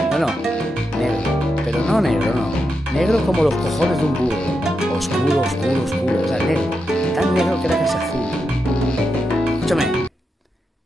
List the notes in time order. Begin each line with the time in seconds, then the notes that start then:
Already playing: E2 E4
0.11 D4, high conga, high timbale, short guiro
0.28 C4, high bongo, high conga, high timbale, long guiro, claves
0.36 G3 A#3 D4 E4
0.44 A#3, high conga
0.60 high bongo, high conga, high timbale, low timbale, short guiro
0.76 A1, high bongo, high conga, high timbale, short guiro, claves
0.93 G3 A#3 C#4 E4, high bongo, high conga, long guiro
1.09 G5, high bongo, high conga, high timbale
1.25 D2 G3 A#3 C#4 G4 E5, high bongo, low bongo, high conga, high timbale, low timbale, short guiro, claves
1.41 G3 A#3 C#4 E4 C#5, high bongo, high timbale, short guiro
1.57 high bongo, high conga, high timbale, long guiro
1.73 F3 G3 C4 E4, high conga, high timbale, claves
1.89 high bongo, high conga, low timbale, short guiro
2.05 A1 F3 G3 C4 E4, high conga, high timbale, short guiro
2.21 F3 G3 C4 E4, high bongo, high conga, high timbale, long guiro, claves
2.37 high conga, high timbale
2.53 C#2, high bongo, low bongo, high conga, low timbale, short guiro
2.70 high conga, high timbale, short guiro
2.86 high bongo, high conga, high timbale, long guiro, claves
2.94 F3 G#3 B3 D#4
3.04 high conga
3.18 high bongo, high conga, high timbale, low timbale, short guiro
3.33 G#1, high bongo, high conga, high timbale, short guiro, claves
3.51 F3 G#3 B3 F4, high bongo, high conga, long guiro
3.66 C#5, high bongo, high conga, high timbale
3.82 F#1 F3 G#3 B3 D#4 F5, high bongo, low bongo, high timbale, low timbale, short guiro, claves
3.99 F3 G#3 B3 D#4 G#5, high bongo, high conga, high timbale, short guiro
4.15 high bongo, high conga, high timbale, long guiro
4.30 F3 G#3 A#3 C#4, high conga, high timbale, claves
4.46 high bongo, high conga, low timbale, short guiro
4.62 F#2 F3 G#3 A#3 D#4 F4, high conga, high timbale, short guiro
4.79 F3 G#3 A#3 C4 G#4, high bongo, high conga, high timbale, long guiro, claves
4.95 high conga, high timbale
5.11 G2 F#4, high bongo, low bongo, high conga, low timbale, short guiro
5.27 F4, high conga, high timbale, short guiro
5.43 D4, high bongo, high conga, high timbale, long guiro, claves
5.51 F3 A3 A#3 D4
5.60 C4, high conga
5.75 high bongo, high conga, high timbale, low timbale, short guiro
5.91 F#2, high bongo, high conga, high timbale, short guiro, claves
6.07 E3 G#3 A#3 C#4, high bongo, high conga, long guiro
6.24 high bongo, high timbale
6.39 F2 E3 G#3 A#3 C#4, high bongo, low bongo, high conga, high timbale, low timbale, short guiro, claves
6.55 E3 G#3 A#3 E4, high bongo, high conga, high timbale, short guiro
6.71 high bongo, high conga, high timbale, long guiro
6.87 G3 A3 C4 D4, high conga, high timbale, claves
7.04 high bongo, high conga, low timbale, short guiro
7.20 F2 G3 A3 C4 D4, high conga, high timbale, short guiro
7.36 G3 A3 C4 D4 F4, high bongo, high conga, high timbale, long guiro, claves
7.52 high conga, high timbale
7.68 E2 E4, high bongo, low bongo, high conga, low timbale, short guiro
7.84 high conga, high timbale, short guiro
7.89 D4
8.00 high bongo, high timbale, long guiro, claves
8.08 F#3 G#3 B3 D4
8.17 high conga
8.33 high bongo, high conga, high timbale, low timbale, short guiro
8.49 B1, high bongo, high conga, high timbale, short guiro, claves
8.64 F#3 G#3 B3 C#4, high bongo, high conga, high timbale, long guiro
8.81 E5, low bongo, high conga, high timbale
8.97 A1 F#3 G#3 B3 D4 G#5, low bongo, high conga, low timbale, short guiro, claves
9.14 F#3 G#3 B3 D4, low bongo, low timbale, short guiro
9.30 G#3 B3 C#4 E4, high bongo, high conga, high timbale, long guiro
9.47 high conga, high timbale, claves
9.61 G#3 B3 C#4 F#4, high bongo, high conga, low timbale, short guiro
9.78 E2 F#4, high conga, high timbale, short guiro
9.94 high bongo, high conga, low conga, high timbale, long guiro, claves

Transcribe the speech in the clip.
No, no, negro. Pero no negro, no. Negro como los cojones de un burro. Oscuro, oscuro, oscuro. O sea, negro. Tan negro que era casi azul. Escúchame.